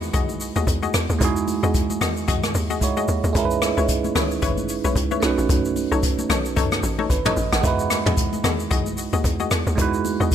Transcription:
Already playing: log drum bass E2, tine electric piano G#3 D#4 E4 F#4 B4
0.03 shaker
0.13 log drum bass B1, synth pluck F#4 G#4 D#5, kick, hi-hat pedal, low conga, shaker
0.29 high conga, shaker
0.40 open hi-hat, shaker
0.56 log drum bass D#2, synth pluck F#4 G#4 D#5, high conga, shaker
0.67 log drum bass E2, kick, hi-hat pedal, shaker
0.83 synth pluck F#4 G#4 D#5, high conga, shaker
0.94 log drum bass E2, cross-stick, open hi-hat, shaker
1.10 log drum bass D#2, high conga, shaker
1.19 log drum bass E2, tine electric piano G#3 D#4 E4, kick, hi-hat pedal, shaker
1.23 tine electric piano F#4 G#4
1.36 shaker
1.48 open hi-hat, high conga, shaker
1.63 log drum bass E2, synth pluck F#4 G#4 D#5, shaker
1.74 kick, hi-hat pedal, shaker
1.90 high conga, shaker
2.01 log drum bass E2, synth pluck F#4 G#4 D#5, cross-stick, open hi-hat, high conga, low conga, shaker
2.17 shaker
2.28 synth pluck F#4 G#4 D#5, kick, hi-hat pedal, low conga, shaker
2.43 cross-stick, high conga, shaker
2.54 log drum bass D#2, open hi-hat, shaker
2.70 synth pluck F#4 G#4 D#5, high conga, shaker
2.81 log drum bass C#2, tine electric piano G#3 D#4 E4 F#4 C#5, kick, hi-hat pedal, shaker
2.97 synth pluck F#4 G#4 D#5, high conga, shaker
3.08 log drum bass D#2, open hi-hat, shaker
3.24 log drum bass D#2, high conga, shaker
3.33 log drum bass C#2, tine electric piano G#3 C#4 D#4, kick, hi-hat pedal, shaker
3.37 tine electric piano E4 A#4
3.45 tine electric piano B4
3.51 shaker
3.62 cross-stick, open hi-hat, high conga, shaker
3.77 log drum bass C#2, synth pluck E4 B4 C#5, shaker
3.88 kick, hi-hat pedal, shaker
4.04 high conga, shaker
4.15 log drum bass C#2, synth pluck E4 B4 C#5, cross-stick, open hi-hat, high conga, low conga, shaker
4.31 shaker
4.42 log drum bass G#1, synth pluck E4 B4 C#5, kick, hi-hat pedal, low conga, shaker
4.58 high conga, shaker
4.69 open hi-hat, shaker
4.84 log drum bass B1, synth pluck E4 B4 C#5, high conga, shaker
4.96 log drum bass C#2, kick, hi-hat pedal, shaker
5.11 synth pluck E4 B4 C#5, high conga, shaker
5.20 log drum bass B1, tine electric piano A3 C#4 D#4, cross-stick, open hi-hat, shaker
5.25 tine electric piano F#4 B4
5.38 log drum bass A1, high conga, shaker
5.49 log drum bass B1, kick, hi-hat pedal, shaker
5.65 shaker
5.76 open hi-hat, high conga, shaker
5.92 log drum bass B1, synth pluck D#4 A4 C#5, shaker
6.03 kick, hi-hat pedal, shaker
6.19 high conga, shaker
6.30 log drum bass B1, synth pluck D#4 A4 C#5, cross-stick, open hi-hat, high conga, low conga, shaker
6.45 shaker
6.56 synth pluck D#4 A4 C#5, kick, hi-hat pedal, low conga, shaker
6.72 cross-stick, high conga, shaker
6.83 log drum bass A1, open hi-hat, shaker
6.99 synth pluck D#4 A4 C#5, high conga
7.10 log drum bass G#1, tine electric piano B4, kick, hi-hat pedal, shaker
7.25 synth pluck D#4 A4 C#5, tine electric piano D#5, mid tom, high conga, shaker
7.37 log drum bass A1, open hi-hat, shaker
7.52 log drum bass A1, tine electric piano F#5, cross-stick, shaker
7.61 log drum bass E2, tine electric piano G#3 D#4 E4, kick, hi-hat pedal, shaker
7.66 tine electric piano F#4 B4
7.79 shaker
7.90 cross-stick, open hi-hat, high conga, shaker
8.06 log drum bass E2, synth pluck F#4 G#4 D#5, mid tom, shaker
8.17 kick, hi-hat pedal, shaker
8.33 high conga, shaker
8.44 log drum bass E2, synth pluck F#4 G#4 D#5, cross-stick, open hi-hat, high conga, low conga, shaker
8.60 shaker
8.71 log drum bass B1, synth pluck F#4 G#4 D#5, kick, hi-hat pedal, low conga, shaker
8.86 high conga, shaker
8.97 open hi-hat, shaker
9.13 log drum bass D#2, synth pluck F#4 G#4 D#5, high conga, shaker
9.24 log drum bass E2, kick, hi-hat pedal, shaker
9.40 synth pluck F#4 G#4 D#5, high conga, shaker
9.51 log drum bass E2, cross-stick, open hi-hat, shaker
9.67 log drum bass D#2, high conga, shaker
9.76 log drum bass E2, tine electric piano G#3 D#4 E4, kick, hi-hat pedal, shaker
9.80 tine electric piano F#4 B4
9.94 shaker
10.05 open hi-hat, high conga, shaker
10.20 log drum bass E2, synth pluck F#4 G#4 D#5, shaker
10.31 kick, hi-hat pedal, shaker

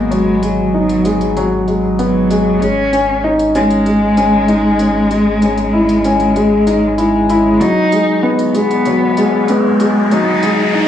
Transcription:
Already playing: analog synth bass G#1, felt piano F#3 G#3 B3, cello A#3
0.11 felt piano F#3, cello G#3, closed hi-hat
0.42 cello F#3, felt piano G#3, closed hi-hat
0.74 felt piano D#4
0.89 closed hi-hat
1.05 felt piano G#3, closed hi-hat
1.21 closed hi-hat
1.37 felt piano F#3, closed hi-hat
1.68 felt piano G#3, closed hi-hat
1.99 cello F#3, felt piano B3, closed hi-hat
2.30 felt piano G#3, closed hi-hat
2.60 analog synth bass G#1, felt piano G#3, cello C#4, closed hi-hat
2.93 felt piano C#4, closed hi-hat
3.24 felt piano D#4
3.39 closed hi-hat
3.55 cello G#3, felt piano C#4, closed hi-hat
3.71 closed hi-hat
3.86 felt piano G#3, closed hi-hat
4.17 felt piano C#4, closed hi-hat
4.48 felt piano D#4, closed hi-hat
4.79 felt piano C#4, closed hi-hat
5.11 felt piano G#3, closed hi-hat
5.42 felt piano C#4, closed hi-hat
5.58 closed hi-hat
5.73 felt piano E4
5.89 closed hi-hat
6.04 felt piano C#4, closed hi-hat
6.20 closed hi-hat
6.36 felt piano G#3, closed hi-hat
6.67 felt piano D#4, closed hi-hat
6.98 cello G#3, felt piano E4, closed hi-hat
7.29 felt piano E4, closed hi-hat
7.60 felt piano F#3, cello D#4, closed hi-hat, riser
7.92 felt piano G#3, closed hi-hat
8.23 felt piano B3
8.39 closed hi-hat
8.54 felt piano G#3, cello B3, closed hi-hat
8.71 closed hi-hat
8.85 felt piano F#3, closed hi-hat
9.17 felt piano G#3, closed hi-hat
9.48 cello G#3, felt piano B3, closed hi-hat
9.80 felt piano G#3, closed hi-hat
10.11 felt piano F#3, cello D#4, closed hi-hat
10.43 felt piano G#3, closed hi-hat
10.75 felt piano D#4

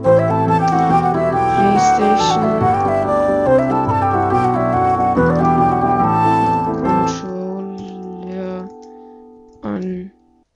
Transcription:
0.04 grand piano A1 A2, hammered dulcimer C4, flute C5
0.16 hammered dulcimer E4, flute E5
0.28 grand piano A3 C4 E4, hammered dulcimer A4, flute A5
0.47 grand piano E2, hammered dulcimer A4, flute A5
0.59 hammered dulcimer G4, flute G5
0.71 grand piano A3 C4 E4, hammered dulcimer F#4, flute F#5
0.89 grand piano E1 E2, hammered dulcimer G4, flute G5
1.03 hammered dulcimer F#4, flute F#5
1.12 grand piano G3 B3 E4, hammered dulcimer E4, flute E5
1.32 grand piano B1, hammered dulcimer G4, flute G5
1.56 grand piano G3 B3 E4, hammered dulcimer G4
1.75 grand piano D1 D2, hammered dulcimer F#4, flute F#5
1.99 grand piano F#3 A3 D4, hammered dulcimer G4, flute G5
2.18 grand piano A1, hammered dulcimer A4, flute A5
2.28 hammered dulcimer F#4, flute F#5
2.42 grand piano F#3 A3 D4, hammered dulcimer E4, flute E5
2.61 grand piano G1 G2, hammered dulcimer F#4, flute F#5
2.72 hammered dulcimer G4, flute G5
2.85 grand piano G3 B3 D4, hammered dulcimer E4, flute E5
3.03 grand piano D2, hammered dulcimer D4, flute D5
3.27 grand piano G3 B3 D4
3.45 grand piano C2 C3, hammered dulcimer C4, flute C5
3.59 hammered dulcimer E4, flute E5
3.69 grand piano G3 C4 E4, hammered dulcimer A4, flute A5
3.87 grand piano G2, hammered dulcimer A4, flute B5
3.91 flute A5
4.01 hammered dulcimer G4, flute G5
4.11 grand piano G3 C4 E4, hammered dulcimer F#4, flute F#5
4.30 grand piano B1 B2, hammered dulcimer G4, flute G5
4.41 hammered dulcimer F#4, flute F#5
4.54 grand piano F#3 B3 D4, hammered dulcimer E4, flute E5
4.72 grand piano F#2, hammered dulcimer F#4, flute F#5
4.77 hammered dulcimer F#4
4.84 hammered dulcimer F#4
4.95 grand piano F#3 B3 D4, hammered dulcimer F#4, flute F#5
5.15 grand piano E1 E2, hammered dulcimer B3, flute B4
5.26 hammered dulcimer D4, flute D5
5.38 grand piano G3 B3 E4, hammered dulcimer G4, flute G5
5.58 grand piano B1, hammered dulcimer G4, flute G5
5.69 hammered dulcimer F#4, flute F#5
5.81 grand piano G3 B3 E4, hammered dulcimer G4, flute G5
5.91 hammered dulcimer G4, flute G5
5.99 grand piano A1 A2, hammered dulcimer A4
6.04 flute A5
6.24 grand piano A3 C4 E4
6.43 grand piano E2
6.66 grand piano A3 C4 E4
6.82 grand piano A1 E2 E3 C4 A4 C5, hammered dulcimer A4
6.86 flute A5

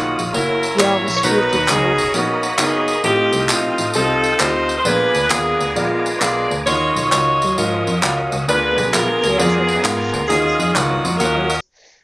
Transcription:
Already playing: fm bass B1, grand piano D#3 A#3 D#4 F4 F#4 A#4, saxophone section A#3 C#4 F4 F#4, tonewheel organ C#5 F5 D#6
0.19 fm bass A#1, tambourine
0.32 fm bass F#1, grand piano A#3 C#4 E4 F#4 C#5, saxophone section C#4 E4 A#4, tonewheel organ C#5 A#5 E6, tambourine
0.63 tambourine
0.79 fm bass G#1, grand piano A#3 C#4 E4 F#4 C#5, saxophone section E4 A#4 C#5, clap, tambourine
1.08 fm bass A#1, tambourine
1.17 saxophone section C#5
1.23 fm bass B1, grand piano B2 B3 D#4 F#4 A#4 C#5, saxophone section D#4 F#4 B4, tonewheel organ B5 D#6, tambourine
1.53 fm bass D#2, tambourine
1.68 fm bass C#2, grand piano B3 D#4 F#4 A#4 D#5, saxophone section C#4 D#4 G#4, clap, tambourine
1.98 fm bass B1, tambourine
2.14 fm bass A#1, saxophone section A#3 D#4 F#4, grand piano B3 D#4 F#4 A#4 C#5, tambourine
2.43 tambourine
2.58 fm bass F#1, grand piano B3 D#4 F#4 A#4 C#5, saxophone section C#4 D#4 G#4, clap, tambourine
2.88 tambourine
3.04 fm bass A1, grand piano A2 C4 F4 G4 A4 D#5, saxophone section C4 D#4 G4, tonewheel organ A4 F5 G5, tambourine
3.33 fm bass C2, tambourine
3.49 fm bass A#1, grand piano C4 F4 G4 A4 D#5, saxophone section C4 F4, clap, tambourine
3.78 fm bass A1, tambourine
3.94 fm bass C2, grand piano C4 F4 G4 A4 D#5, saxophone section C4 D#4 A4, tambourine
4.24 tambourine
4.40 fm bass D2, grand piano C4 F4 G4 A4 C5, saxophone section D#4 F4 C5, clap, tambourine
4.69 tambourine
4.78 saxophone section C5
4.85 fm bass A#1, grand piano A#2 B3 F4 G#4 A#4 D5, saxophone section D4 G#4 B4, tonewheel organ B4 G#5 A#5 D6, tambourine
5.15 fm bass D2, tambourine
5.30 fm bass D#2, grand piano B3 F4 G#4 A#4 F5, saxophone section B3 D4 G#4, clap, tambourine
5.60 fm bass D2, tambourine
5.76 fm bass A#1, saxophone section G#3 D4 F4, grand piano B3 F4 G#4 A#4 D5, tambourine
6.06 tambourine
6.20 fm bass B1, grand piano B3 F4 G#4 A#4 F5, saxophone section F4 G#4 D5, clap, tambourine
6.51 fm bass D2, tambourine
6.66 fm bass D#2, grand piano D#3 C#4 F4 F#4 A#4 D#5, saxophone section F4 F#4 C#5, tonewheel organ C#5 D#5 F5 D#6, tambourine
6.96 fm bass B1, tambourine
7.12 fm bass C#2, grand piano C#4 F4 F#4 A#4 D#5, saxophone section F4 F#4 C#5, clap, tambourine
7.42 fm bass D#2, tambourine
7.57 fm bass G#2, grand piano C#4 F4 F#4 A#4 D#5, saxophone section C#4 F#4 A#4, tambourine
7.87 fm bass F2, tambourine
8.03 fm bass C#2, grand piano C#4 F4 F#4 A#4 F5, clap, tambourine
8.32 fm bass C#2, tambourine
8.48 fm bass D2, grand piano D3 B3 F4 G#4 A#4 D5, tonewheel organ B3 G#5 A#5, saxophone section F4 G#4 B4, tambourine
8.78 fm bass B1, tambourine
8.93 fm bass A#1, grand piano B3 F4 G#4 A#4 F5, saxophone section F4 A#4, clap, tambourine
9.24 fm bass D2, tambourine
9.38 fm bass F2, grand piano B3 F4 G#4 A#4 D5, saxophone section B3 F4 G#4, tambourine
9.69 tambourine
9.83 fm bass G#2, grand piano B3 F4 G#4 A#4 F5, saxophone section F4 A#4, clap, tambourine
10.14 fm bass D2, tambourine
10.28 fm bass D#2, grand piano D#3 C#4 F4 F#4 A#4 D#5, saxophone section C#4 F4 G#4, tonewheel organ C#5 D#5 F5 D#6, tambourine
10.59 fm bass F2, tambourine
10.73 fm bass C#2, saxophone section A#3 C#4 F#4, grand piano C#4 F4 F#4 A#4 C#5, clap, tambourine
11.04 fm bass F2, tambourine
11.18 fm bass D#2, saxophone section C#4 F#4 A#4, grand piano C#4 F4 F#4 A#4 F#5, tambourine
11.50 tambourine

